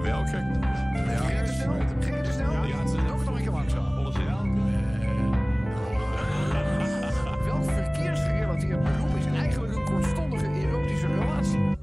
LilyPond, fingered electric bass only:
\new Staff \with { instrumentName = "Fingered electric bass" } { \clef bass \time 4/4 \key c \major \tempo 4 = 102 d,8 c,2.~ c,8 | d,8 c,2~ c,8 c,4 | c,4. r4 g,,4 r8 | c,8 g,,2.~ g,,8 |
c,8 g,,2.~ g,,8 | }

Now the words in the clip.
welke? Ging het te snel? ik weet hem. Ging het te snel? Ja, het Doe ik het nog een keer langzaam. Menno. Welk verkeersgerelateerd beroep is eigenlijk een kortstondige erotische relatie?